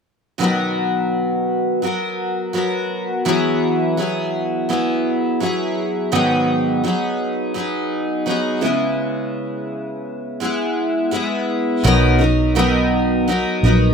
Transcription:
0.38 steel-string acoustic guitar B2 D#3 F#3 B3 F#4 A#4
1.82 steel-string acoustic guitar F#3 B3 F#4 A#4
2.53 steel-string acoustic guitar F#3 B3 F#4 A#4
3.25 steel-string acoustic guitar E3 F#3 B3 E4 G#4
3.97 steel-string acoustic guitar F#3 B3 E4 G#4
4.69 steel-string acoustic guitar F#3 B3 E4 G#4
5.40 steel-string acoustic guitar F#3 B3 E4 G#4
6.12 steel-string acoustic guitar G#2 D#3 F#3 B3 D#4 G#4
6.84 steel-string acoustic guitar F#3 B3 D#4 G#4
7.54 steel-string acoustic guitar F#3 B3 D#4 G#4
8.26 steel-string acoustic guitar F#3 B3 D#4 G#4
8.61 steel-string acoustic guitar C#3 G#3 B3 E4 G#4
10.40 steel-string acoustic guitar G#3 B3 E4 G#4
11.11 steel-string acoustic guitar G#3 B3 E4 G#4
11.84 fingered electric bass B1, steel-string acoustic guitar B2 D#3 F#3 B3 D#4 A#4
12.19 steel-string acoustic guitar F#3 B3 D#4 A#4
12.55 steel-string acoustic guitar B2 D#3 F#3 B3 D#4 A#4
13.28 steel-string acoustic guitar F#3 B3 D#4 A#4
13.63 fingered electric bass A#1, steel-string acoustic guitar F#3 B3 D#4 A#4

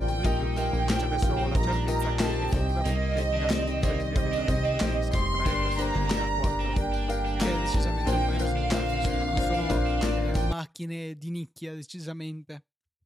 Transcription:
Already playing: analog synth bass A1, analog synth pad D3 A#3 C4, grand piano F4 A#4 C5 D5 F5, violin section G5
0.08 closed hi-hat, tambourine
0.24 analog synth bass A#1, grand piano A#2 F4 G4 A#4 D#5, analog synth pad F3 G3 D#4, overdriven electric guitar D#4, kick, closed hi-hat, tambourine
0.56 overdriven electric guitar A#3, grand piano F4 G4 A#4 D#5, violin section G5, closed hi-hat, tambourine
0.73 analog synth bass A#1, tambourine
0.89 overdriven electric guitar D4, grand piano F4 G4 A#4 C5, snare, clap, closed hi-hat, tambourine
1.22 analog synth bass A#1, grand piano F4 G4 A#4 F5, kick, closed hi-hat, tambourine
1.38 overdriven electric guitar C4, tambourine
1.54 analog synth bass A#1, grand piano F4 G4 A#4 D#5, violin section A#5, kick, closed hi-hat
1.71 overdriven electric guitar D4, tambourine
1.87 grand piano F4 G4 A#4 D#5, violin section A#5, closed hi-hat, tambourine
2.03 overdriven electric guitar D4, tambourine
2.19 overdriven electric guitar C4, grand piano F4 G4 A#4 D#5, violin section A5, snare, clap, closed hi-hat, tambourine
2.51 analog synth bass C2, grand piano C3 D#4 G4 C5 D5, analog synth pad D#3 C4, violin section G5, kick, snare, closed hi-hat, tambourine
2.60 grand piano D#5
2.69 tambourine
2.85 analog synth bass C2, overdriven electric guitar A#3, violin section D#5, closed hi-hat, tambourine
3.17 grand piano D#4 G4 C5 D#5, closed hi-hat, tambourine
3.34 overdriven electric guitar D4
3.50 overdriven electric guitar C4, grand piano D#4 G4 C5 D5, snare, clap, closed hi-hat, tambourine
3.67 closed hi-hat
3.82 overdriven electric guitar A#3, grand piano D#4 G4 C5 D5, violin section D#5, kick, closed hi-hat, tambourine
4.00 tambourine
4.15 grand piano D#4 G4 C5 D#5, kick, closed hi-hat
4.32 overdriven electric guitar D4, tambourine
4.47 analog synth bass C2, grand piano D#4 G4 C5 D#5, kick, closed hi-hat, tambourine
4.65 overdriven electric guitar C4, tambourine
4.80 analog synth bass A#1, grand piano D#4 G4 C5 D#5, snare, clap, closed hi-hat, tambourine
5.11 analog synth bass F1, grand piano D#4 G4 C5 D#5, violin section C6, kick, snare, closed hi-hat, tambourine
5.46 analog synth bass G1, grand piano G2 D4 G4 A#4 D5, analog synth pad D3 A#3, overdriven electric guitar D4, kick, closed hi-hat, tambourine
5.78 overdriven electric guitar A#3, grand piano D4 G4 A#4 C5, violin section A#5, closed hi-hat, tambourine
5.96 analog synth bass G1
6.10 grand piano D4 G4 A#4 D5, overdriven electric guitar D4, snare, clap, closed hi-hat, tambourine
6.43 analog synth bass G1, grand piano D4 G4 A#4 D5, kick, closed hi-hat, tambourine
6.60 overdriven electric guitar C4, tambourine
6.76 analog synth bass G1, grand piano D4 G4 A#4 D5, violin section G5, kick, closed hi-hat
6.93 overdriven electric guitar D4, tambourine
7.08 grand piano D4 G4 A#4 F5, closed hi-hat, tambourine
7.26 overdriven electric guitar D4, tambourine
7.41 overdriven electric guitar C4, grand piano D4 G4 A#4 F5, violin section A#5, snare, clap, closed hi-hat, tambourine
7.73 analog synth bass A1, grand piano D4 G4 A#4 D5, violin section A5, kick, closed hi-hat, tambourine
8.06 analog synth bass A#1, grand piano A#2 D4 F4 A#4 C5, overdriven electric guitar A#3, analog synth pad A#3 C4, violin section G5, closed hi-hat, tambourine
8.39 grand piano D4 F4 A#4 C5, violin section F5, closed hi-hat, tambourine
8.57 overdriven electric guitar D4
8.71 overdriven electric guitar C4, grand piano D4 F4 A#4 C5, snare, clap, closed hi-hat, tambourine
8.89 closed hi-hat
9.04 overdriven electric guitar A#3, grand piano D4 F4 A#4 C5, kick, closed hi-hat, tambourine
9.21 tambourine
9.37 grand piano D4 F4 A#4 C5, kick, closed hi-hat
9.54 overdriven electric guitar D4, tambourine
9.70 analog synth bass A#1, grand piano D4 F4 A#4 C5, kick, closed hi-hat, tambourine
9.86 overdriven electric guitar C4, tambourine
10.02 analog synth bass A1, grand piano D4 F4 A#4 D5, snare, clap, closed hi-hat, tambourine
10.34 analog synth bass A1, grand piano D4 F4 A#4 D5, violin section G5, kick, snare, closed hi-hat, tambourine

